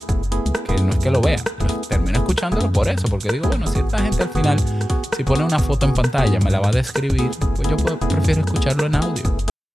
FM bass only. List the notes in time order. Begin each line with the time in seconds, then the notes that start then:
0.09 F#1
0.46 C#2
0.69 E1
0.77 F#2
1.60 E1
1.92 F#1
2.29 C#2
2.52 E1
2.61 F#2
3.52 A1
3.66 F#1
3.75 G#1
4.12 D#1
4.35 F#1
4.44 G#2
5.27 F#1
5.58 G#1
5.95 D#1
6.18 F#1
6.27 G#2
7.10 F#1
7.42 F#1
7.79 C#2
8.02 E1
8.10 F#2
8.93 E1
9.25 F#1